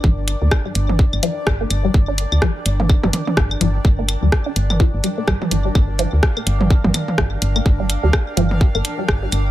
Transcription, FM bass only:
X:1
M:4/4
L:1/16
Q:"Swing 16ths" 1/4=126
K:Gm
V:1 name="FM bass" clef=bass
G,,,3 D,, z2 G,,,3 G,,, z2 G,,, z G,,, z | G,,,3 D,, z2 G,,,3 G,,, z2 G,,, z G,,, z | G,,,3 D,, z2 G,,,3 G,,, z2 G,,, z G,,, z | G,,,3 D,, z2 G,,,3 G,,, z2 G,,, z G,,, z |
G,,,3 D,, z2 G,,,3 G,,, z2 G,,, z G,,, z |]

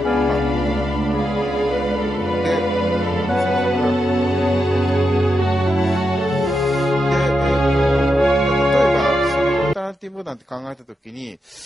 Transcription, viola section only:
X:1
M:3/4
L:1/16
Q:1/4=56
K:C#phr
V:1 name="Viola section"
D4 G2 B A B3 A | B2 A2 G4 F E F A | G6 c3 d c A |]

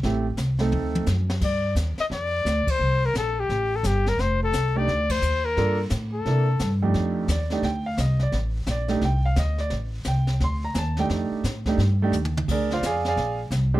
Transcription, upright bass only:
X:1
M:4/4
L:1/8
Q:"Swing" 1/4=174
K:Fmix
V:1 name="Upright bass" clef=bass
A,,,2 C,,2 D,,2 ^F,,2 | G,,2 E,, z F,,2 D,, z | C,,2 B,,,2 A,,,2 G,,,2 | F,,,2 C,,2 D,,2 E,,2 |
G,,2 A,,2 C,2 G,,2 | F,,2 E,,2 D,,2 C,,2 | A,,,2 B,,,2 C,,2 D,,2 | A,,,2 C,,2 D,,2 E,,2 |
F,, z A,,2 G,,2 E,,2 | D,,2 F,,2 B,,,2 C,,2 |]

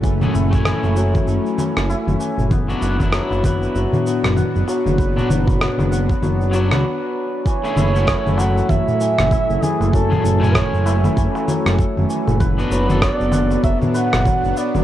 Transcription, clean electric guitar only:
X:1
M:4/4
L:1/16
Q:"Swing 16ths" 1/4=97
K:F#m
V:1 name="Clean electric guitar"
[A,CEF] [A,CEG] z [A,CEg]12- [A,CEg] | z [F,B,DF]2 [F,B,DE]12- [F,B,DE]- | [F,B,DE] [F,B,DF] z8 [F,B,DF]2 z4 | z [A,CEG]2 [A,CEF]12- [A,CEF]- |
[A,CEF] [A,CEG] z [A,CEg]12- [A,CEg] | z [B,DFB]2 [B,DFA]12- [B,DFA] |]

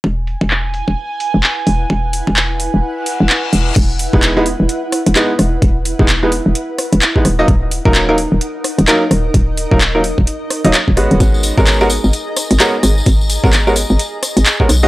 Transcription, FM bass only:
X:1
M:4/4
L:1/16
Q:"Swing 16ths" 1/4=129
K:Elyd
V:1 name="FM bass" clef=bass
E,,,3 E,,,4 E,,, z3 E,,, z2 E,,, z | E,,,3 E,,,4 E,,, z3 E,,, z2 E,,, z | E,,,3 E,,,4 E,,, z3 E,,, z2 E,,, z | E,,,3 E,,,4 E,,, z3 E,,, z2 D,,, z |
D,,,3 D,,,4 D,,, z3 D,,, z2 D,,, z | D,,,3 D,,,4 D,,, z3 D,,, z D,,, G,,, D,,, | G,,,3 G,,,4 G,,, z3 G,,, z2 G,,, z | G,,,3 G,,,4 G,,, z3 G,,, z2 B,,, z |]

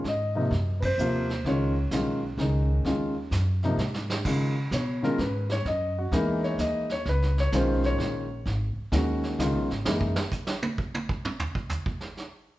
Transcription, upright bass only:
X:1
M:3/4
L:1/8
Q:"Swing" 1/4=129
K:Dbmix
V:1 name="Upright bass" clef=bass
A,,2 G,,2 E,,2 | D,,2 C,,2 D,,2 | E,,2 G,,2 A,,2 | D,2 C,2 A,,2 |
G,,2 _F,,2 E,,2 | D,,2 C,,2 B,,,2 | A,,, z E,,2 (3D,, C,, A,,, | G,, z4 z |
z6 |]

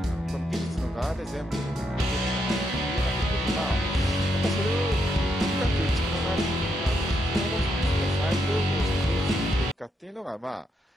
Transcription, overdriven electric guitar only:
X:1
M:4/4
L:1/8
Q:1/4=124
K:F#phr
V:1 name="Overdriven electric guitar" clef=bass
z8 | [B,,F,B,]2 [B,,F,B,] [B,,F,B,] [B,,F,B,]2 [B,,F,B,] [B,,F,B,] | [F,,C,F,]2 [F,,C,F,] [F,,C,F,] [F,,C,F,]2 [F,,C,F,] [F,,C,F,] | [E,,B,,E,]2 [E,,B,,E,] [E,,B,,E,] [E,,B,,E,]2 [E,,B,,E,] [E,,B,,E,] |
[F,,C,F,]2 [F,,C,F,] [F,,C,F,] [F,,C,F,]2 [F,,C,F,] [F,,C,F,] |]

